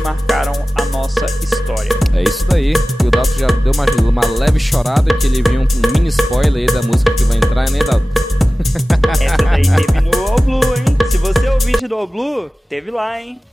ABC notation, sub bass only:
X:1
M:4/4
L:1/16
Q:"Swing 16ths" 1/4=122
K:F#phr
V:1 name="Sub bass" clef=bass
F,,,16 | E,,,2 z E,,,2 z E,,, z3 E,,,2 z E,,,2 z | E,,,2 z E,,,2 z E,,, z3 E,,,2 z E,,,2 z | F,,,2 z F,,,2 z F,,, z3 F,,,2 z F,,,2 z |
F,,,2 z F,,,2 z F,,, z3 F,,,3 F,,2 z | E,,,2 z E,,,2 z E,,, z3 E,,,2 z E,,,2 z |]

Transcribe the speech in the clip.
marcaram a nossa história. É isso daí. E o Dalton já deu uma, uma leve chorada que ele viu um, um mini spoiler aí da música que vai entrar, né, Dalton? Essa daí teve no All Blue, hein? Se você é ouvinte do All Blue, teve lá, hein?